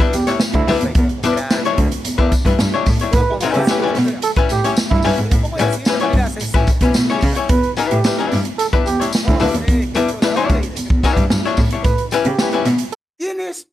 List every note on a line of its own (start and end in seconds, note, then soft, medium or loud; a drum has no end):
0.00 0.15 G3 medium
0.00 0.14 D4 medium
0.00 0.14 E4 medium
0.00 0.14 B4 medium
0.00 kick medium
0.13 0.21 E2 medium
0.13 0.35 G4 loud
0.13 closed hi-hat medium
0.13 tambourine soft
0.27 0.39 G3 medium
0.27 0.38 D4 medium
0.27 0.38 E4 medium
0.27 0.38 C#5 medium
0.27 snare soft
0.27 closed hi-hat medium
0.40 snare loud
0.40 tambourine loud
0.53 0.62 D2 loud
0.53 0.77 E4 loud
0.53 kick medium
0.53 closed hi-hat soft
0.68 0.76 D2 medium
0.68 0.82 G3 loud
0.68 0.82 D4 loud
0.68 0.82 E4 loud
0.68 0.83 B4 loud
0.68 open hi-hat medium
0.68 tambourine medium
0.81 0.90 D#2 medium
0.81 closed hi-hat medium
0.95 1.04 E2 loud
0.95 kick loud
0.95 closed hi-hat medium
1.09 closed hi-hat soft
1.23 1.31 E2 medium
1.23 1.37 G3 medium
1.23 1.37 D4 medium
1.23 1.38 E4 loud
1.23 1.38 B4 loud
1.23 closed hi-hat medium
1.23 tambourine medium
1.37 closed hi-hat medium
1.50 1.61 G3 medium
1.50 1.62 D4 medium
1.50 1.62 E4 medium
1.50 1.62 B4 medium
1.50 snare loud
1.50 tambourine medium
1.65 1.79 G3 medium
1.65 1.79 D4 medium
1.65 1.79 E4 medium
1.65 1.78 C#5 medium
1.65 closed hi-hat soft
1.78 1.86 D2 medium
1.78 kick medium
1.78 closed hi-hat medium
1.92 closed hi-hat medium
2.05 2.09 E2 medium
2.05 closed hi-hat medium
2.05 tambourine medium
2.18 2.26 E2 medium
2.18 2.33 G3 medium
2.18 2.33 D4 medium
2.18 2.32 E4 medium
2.18 2.32 B4 medium
2.18 kick medium
2.32 kick loud
2.32 closed hi-hat medium
2.32 tambourine medium
2.45 2.53 G2 medium
2.45 2.58 G3 medium
2.45 2.57 D4 medium
2.45 2.57 E4 medium
2.45 2.57 B4 medium
2.45 kick medium
2.45 snare soft
2.45 closed hi-hat medium
2.59 2.67 G2 medium
2.59 snare loud
2.59 tambourine loud
2.74 2.88 G3 medium
2.74 2.88 D4 medium
2.74 2.87 E4 medium
2.74 2.87 C#5 medium
2.86 2.95 A2 loud
2.86 kick medium
2.86 open hi-hat medium
2.86 tambourine medium
2.99 3.12 G3 soft
2.99 3.12 D4 soft
2.99 3.12 E4 medium
2.99 3.11 C#5 medium
2.99 closed hi-hat medium
3.13 3.21 A2 loud
3.13 3.35 B4 loud
3.13 kick loud
3.13 closed hi-hat medium
3.13 tambourine soft
3.40 3.62 G3 medium
3.40 3.62 C#4 medium
3.40 3.62 E4 medium
3.40 closed hi-hat medium
3.40 tambourine medium
3.44 3.63 B4 medium
3.54 3.63 C#3 medium
3.54 3.94 G4 loud
3.54 closed hi-hat soft
3.67 3.80 G3 medium
3.67 3.80 C#4 medium
3.67 3.80 E4 medium
3.67 3.80 B4 medium
3.67 snare loud
3.67 tambourine medium
3.82 3.97 G3 medium
3.82 3.96 C#4 medium
3.82 3.96 E4 medium
3.82 3.96 B4 medium
3.95 4.05 B2 medium
3.95 snare soft
3.95 open hi-hat medium
3.95 tambourine soft
4.08 closed hi-hat medium
4.22 4.31 A4 loud
4.22 closed hi-hat medium
4.22 tambourine medium
4.36 4.41 A2 soft
4.36 4.51 G3 medium
4.36 4.51 C#4 medium
4.36 4.51 E4 medium
4.36 4.50 B4 loud
4.36 kick medium
4.36 closed hi-hat soft
4.49 4.58 A2 loud
4.49 4.73 G4 loud
4.49 closed hi-hat medium
4.49 tambourine medium
4.64 4.76 G3 medium
4.64 4.75 C#4 medium
4.64 4.75 E4 medium
4.64 4.75 C#5 medium
4.64 snare soft
4.64 closed hi-hat medium
4.76 snare loud
4.76 tambourine loud
4.91 4.99 G2 loud
4.91 5.12 E4 loud
4.91 kick medium
4.91 snare soft
5.02 5.13 G2 medium
5.02 5.18 G3 medium
5.02 5.18 C#4 loud
5.02 5.19 E4 loud
5.02 open hi-hat medium
5.02 tambourine medium
5.06 5.19 B4 medium
5.18 5.26 G#2 medium
5.18 closed hi-hat medium
5.31 5.40 A2 medium
5.31 kick loud
5.31 closed hi-hat medium
5.45 closed hi-hat soft
5.58 5.67 A2 medium
5.58 5.73 G3 medium
5.58 5.73 C#4 medium
5.58 5.74 E4 loud
5.58 5.74 B4 medium
5.58 closed hi-hat medium
5.58 tambourine medium
5.73 closed hi-hat medium
5.85 5.97 G3 medium
5.85 5.98 C#4 medium
5.85 5.98 E4 medium
5.85 5.98 B4 medium
5.85 snare loud
5.85 tambourine medium
6.00 6.15 G3 medium
6.00 6.15 C#4 medium
6.00 6.14 E4 medium
6.00 6.14 C#5 medium
6.00 closed hi-hat soft
6.13 6.22 G2 medium
6.13 kick medium
6.13 open hi-hat medium
6.26 closed hi-hat medium
6.40 6.46 A2 medium
6.40 closed hi-hat medium
6.40 tambourine medium
6.54 6.62 A2 loud
6.54 6.69 G3 medium
6.54 6.69 C#4 medium
6.54 6.69 E4 medium
6.54 6.68 B4 medium
6.54 kick medium
6.54 closed hi-hat soft
6.67 kick medium
6.67 closed hi-hat medium
6.67 tambourine medium
6.81 6.89 B2 medium
6.81 6.94 G3 medium
6.81 6.94 C#4 medium
6.81 6.93 E4 medium
6.81 6.93 B4 medium
6.81 kick medium
6.81 snare soft
6.81 closed hi-hat medium
6.94 7.05 B2 medium
6.94 snare loud
6.94 tambourine loud
7.08 7.24 G3 medium
7.08 7.24 C#4 medium
7.08 7.23 E4 medium
7.08 7.23 C#5 medium
7.08 snare soft
7.21 7.31 C#3 loud
7.21 kick medium
7.21 open hi-hat medium
7.21 tambourine medium
7.35 7.48 G3 medium
7.35 7.48 C#4 medium
7.35 7.47 E4 medium
7.35 7.47 C#5 medium
7.35 closed hi-hat medium
7.49 7.58 E2 loud
7.49 7.71 B4 loud
7.49 kick loud
7.49 closed hi-hat medium
7.63 closed hi-hat soft
7.77 7.97 G3 medium
7.77 7.97 D4 medium
7.77 7.98 E4 medium
7.77 7.98 B4 medium
7.77 closed hi-hat medium
7.77 tambourine medium
7.90 8.00 A2 loud
7.90 8.29 G4 medium
7.90 closed hi-hat medium
8.04 8.15 G3 medium
8.04 8.16 D4 medium
8.04 8.16 E4 medium
8.04 8.16 B4 medium
8.04 snare loud
8.04 tambourine medium
8.18 8.39 G3 medium
8.18 8.39 D4 medium
8.18 8.38 E4 medium
8.18 8.38 B4 medium
8.18 closed hi-hat soft
8.31 8.41 G2 medium
8.31 snare soft
8.31 open hi-hat medium
8.31 tambourine soft
8.45 closed hi-hat medium
8.58 8.66 A4 loud
8.58 closed hi-hat medium
8.58 tambourine medium
8.73 8.77 E2 soft
8.73 8.87 G3 medium
8.73 8.87 D4 medium
8.73 8.87 E4 medium
8.73 8.86 B4 medium
8.73 kick medium
8.73 closed hi-hat soft
8.86 8.95 E2 medium
8.86 9.07 G4 loud
8.86 closed hi-hat medium
8.86 tambourine soft
9.00 9.11 G3 medium
9.00 9.11 D4 medium
9.00 9.11 E4 medium
9.00 9.10 C#5 medium
9.00 snare soft
9.00 closed hi-hat medium
9.13 snare loud
9.13 tambourine loud
9.27 9.36 D2 loud
9.27 9.48 E4 medium
9.27 kick loud
9.27 snare soft
9.27 closed hi-hat soft
9.40 9.49 D2 medium
9.40 9.54 G3 medium
9.40 9.54 D4 medium
9.40 9.54 E4 loud
9.40 9.55 B4 loud
9.40 open hi-hat medium
9.40 tambourine medium
9.54 9.62 D#2 medium
9.54 closed hi-hat medium
9.68 9.76 E2 loud
9.68 kick loud
9.68 closed hi-hat medium
9.82 closed hi-hat soft
9.95 10.03 E2 medium
9.95 10.09 G3 medium
9.95 10.09 D4 loud
9.95 10.09 E4 loud
9.95 10.09 B4 medium
9.95 closed hi-hat medium
9.95 tambourine medium
10.08 closed hi-hat soft
10.22 10.33 G3 medium
10.22 10.33 D4 medium
10.22 10.33 E4 medium
10.22 10.34 B4 medium
10.22 snare loud
10.22 tambourine medium
10.36 10.57 G3 medium
10.36 10.56 D4 medium
10.36 10.56 E4 medium
10.36 10.56 C#5 medium
10.36 closed hi-hat soft
10.49 10.58 D2 medium
10.49 kick loud
10.49 closed hi-hat medium
10.49 tambourine soft
10.63 closed hi-hat medium
10.76 10.81 E2 soft
10.76 closed hi-hat medium
10.76 tambourine medium
10.90 10.98 E2 medium
10.90 kick loud
11.03 11.23 G3 medium
11.03 11.24 D4 medium
11.03 11.24 E4 loud
11.03 11.24 B4 medium
11.03 kick medium
11.03 closed hi-hat medium
11.03 tambourine medium
11.17 11.25 G2 medium
11.17 kick medium
11.17 snare soft
11.17 closed hi-hat medium
11.30 11.39 G2 medium
11.30 snare loud
11.30 tambourine loud
11.45 11.59 G3 medium
11.45 11.59 D4 medium
11.45 11.58 E4 medium
11.45 11.58 C#5 medium
11.45 snare soft
11.57 11.66 A2 medium
11.57 kick medium
11.57 open hi-hat medium
11.57 tambourine medium
11.70 11.83 G3 soft
11.70 11.83 D4 soft
11.70 11.83 E4 medium
11.70 11.83 C#5 medium
11.70 closed hi-hat medium
11.84 11.92 A2 medium
11.84 12.06 B4 loud
11.84 kick loud
11.84 closed hi-hat medium
11.84 tambourine soft
11.98 closed hi-hat soft
12.11 12.26 G3 medium
12.11 12.26 C#4 loud
12.11 12.26 E4 medium
12.11 12.26 B4 loud
12.11 closed hi-hat medium
12.11 tambourine medium
12.25 12.33 C#3 medium
12.25 12.63 G4 medium
12.25 closed hi-hat medium
12.39 12.50 G3 medium
12.39 12.50 C#4 medium
12.39 12.51 E4 medium
12.39 12.51 B4 medium
12.39 snare loud
12.39 tambourine medium
12.52 12.67 G3 medium
12.52 12.67 C#4 medium
12.52 12.67 E4 medium
12.52 12.66 B4 medium
12.52 closed hi-hat soft
12.65 12.73 B2 loud
12.65 snare soft
12.65 closed hi-hat medium
12.65 tambourine soft
12.78 closed hi-hat medium